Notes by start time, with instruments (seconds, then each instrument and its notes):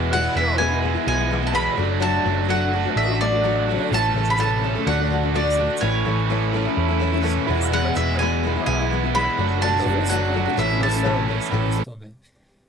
Already playing: picked electric bass E1, steel-string acoustic guitar E3 G#3 B3 E4, overdriven electric guitar E4, reed electric piano G#4 B4 E5
0.13 steel-string acoustic guitar E2 B2 E3 G#3 B3 E4, mandolin F#5
0.35 picked electric bass E1, steel-string acoustic guitar E3 G#3 B3 E4, mandolin E5
0.58 steel-string acoustic guitar E2 B2 E3 G#3 B3 E4, reed electric piano G#4 B4 E5, mandolin G#5
0.81 steel-string acoustic guitar E3 G#3 B3, overdriven electric guitar E4
0.86 steel-string acoustic guitar E4
0.94 steel-string acoustic guitar E3 G#3 B3 E4
1.07 picked electric bass B1, reed electric piano G#4 B4 E5, mandolin G#5
1.18 steel-string acoustic guitar E3 G#3 B3 E4
1.30 steel-string acoustic guitar E3 G#3 B3 E4
1.41 steel-string acoustic guitar E3 G#3 B3 E4
1.47 mandolin A5
1.52 steel-string acoustic guitar E2 B2 E3 G#3 B3 E4, reed electric piano G#4 B4 E5, mandolin B5
1.76 picked electric bass F#1, steel-string acoustic guitar F#3 A3 D4 F#4, reed electric piano F#4 A4 D5
1.80 overdriven electric guitar F#3
2.00 steel-string acoustic guitar F#3 A3 D4 F#4, mandolin A5
2.23 picked electric bass F#1, steel-string acoustic guitar F#3 A3 D4 F#4
2.48 steel-string acoustic guitar F#3 A3 D4 F#4, reed electric piano F#4 A4 C#5, mandolin F#5
2.71 steel-string acoustic guitar F#3 A3 D4, overdriven electric guitar F#4
2.76 steel-string acoustic guitar F#4
2.85 steel-string acoustic guitar A3 D4 F#4
2.96 picked electric bass A1, reed electric piano F#4 A4 D5, mandolin E5
3.07 steel-string acoustic guitar A3 D4 F#4
3.20 steel-string acoustic guitar F#3 A3 D4 F#4, mandolin D5
3.32 steel-string acoustic guitar A3 D4 F#4
3.44 steel-string acoustic guitar F#3 A3 D4 F#4, reed electric piano F#4 A4 D5
3.66 steel-string acoustic guitar F#3 A3, overdriven electric guitar F#4
3.71 steel-string acoustic guitar D4 F#4
3.91 picked electric bass A1, steel-string acoustic guitar A2 E3 A3 C#4 A4, reed electric piano E4 A4 C#5, mandolin A5
4.15 picked electric bass A1, steel-string acoustic guitar E3 A3 C#4 A4
4.30 mandolin B5
4.39 steel-string acoustic guitar A2 E3 A3 C#4 A4, reed electric piano E4 A4 C#5, mandolin A5
4.62 steel-string acoustic guitar E3 A3 C#4 A4
4.75 steel-string acoustic guitar A3 C#4 A4
4.85 picked electric bass D2, steel-string acoustic guitar D3 A3 D4 F#4, reed electric piano F#4 A4 D5, mandolin F#5
4.98 steel-string acoustic guitar A3 D4 F#4
5.10 steel-string acoustic guitar D3 A3 D4 F#4
5.23 steel-string acoustic guitar A3 D4 F#4
5.34 steel-string acoustic guitar D3 A3 D4 F#4, reed electric piano F#4 A4 D5, mandolin D5
5.56 steel-string acoustic guitar D3 A3 D4, overdriven electric guitar F#4
5.60 steel-string acoustic guitar F#4
5.81 picked electric bass A1, steel-string acoustic guitar A2 E3 A3 C#4 E4, reed electric piano E4 A4 C#5, mandolin C#5
6.05 picked electric bass A1, steel-string acoustic guitar E3 A3 C#4 E4
6.30 steel-string acoustic guitar A2 E3 A3 C#4 E4, reed electric piano E4 A4 E5
6.51 steel-string acoustic guitar E3 A3 C#4, overdriven electric guitar E4
6.57 steel-string acoustic guitar E4
6.65 steel-string acoustic guitar A3 C#4 E4
6.77 picked electric bass E2, reed electric piano E4 A4 C#5
6.88 steel-string acoustic guitar A3 C#4 E4
7.00 steel-string acoustic guitar E3 A3 C#4 E4
7.12 steel-string acoustic guitar A3 C#4 E4
7.23 steel-string acoustic guitar A2 E3 A3 C#4 E4, reed electric piano E4 A4 C#5
7.46 picked electric bass E1, overdriven electric guitar B2, steel-string acoustic guitar E3 G#3 B3, reed electric piano E4 G#4 B4
7.50 overdriven electric guitar E2, steel-string acoustic guitar E4
7.72 steel-string acoustic guitar E2 B2 E3 G#3 B3 E4, mandolin F#5
7.96 picked electric bass E1, steel-string acoustic guitar E3 G#3 B3 E4, mandolin E5
8.19 steel-string acoustic guitar E2 B2 E3 G#3 B3 E4, reed electric piano E4 G#4 B4, mandolin G#5
8.43 steel-string acoustic guitar E3 G#3 B3 E4
8.56 steel-string acoustic guitar E3 G#3 B3 E4
8.66 picked electric bass B1, reed electric piano E4 G#4 B4, mandolin G#5
8.79 steel-string acoustic guitar E3 G#3 B3 E4
8.91 steel-string acoustic guitar E3 G#3 B3 E4
9.03 steel-string acoustic guitar E3 G#3 B3 E4
9.14 steel-string acoustic guitar E2 B2 E3 G#3 B3 E4, reed electric piano E4 G#4 B4, mandolin B5
9.37 picked electric bass F#1, steel-string acoustic guitar F#3 A3 D4 F#4, reed electric piano F#4 A4 D5
9.61 steel-string acoustic guitar F#3 A3 D4 F#4, mandolin A5
9.86 picked electric bass F#1, steel-string acoustic guitar F#3 A3 D4 F#4
10.10 steel-string acoustic guitar F#3 A3 D4 F#4, reed electric piano F#4 A4 C#5, mandolin F#5
10.34 steel-string acoustic guitar F#3 A3 D4 F#4
10.46 steel-string acoustic guitar A3 D4 F#4
10.57 picked electric bass A1, steel-string acoustic guitar A2 E3 A3 C#4 A4, reed electric piano E4 A4 C#5, overdriven electric guitar E4, mandolin E5
10.70 steel-string acoustic guitar A3 C#4 A4
10.80 steel-string acoustic guitar E3 A3 C#4 A4, mandolin A5
10.93 steel-string acoustic guitar A3 C#4 A4
11.04 steel-string acoustic guitar A2 E3 A3 C#4 A4, reed electric piano E4 A4 C#5
11.08 overdriven electric guitar E4
11.27 steel-string acoustic guitar E3 A3 C#4 A4, overdriven electric guitar E4
11.51 picked electric bass A1, steel-string acoustic guitar A2 E3 A3 C#4 A4, overdriven electric guitar E4
11.76 steel-string acoustic guitar E3 A3 C#4 A4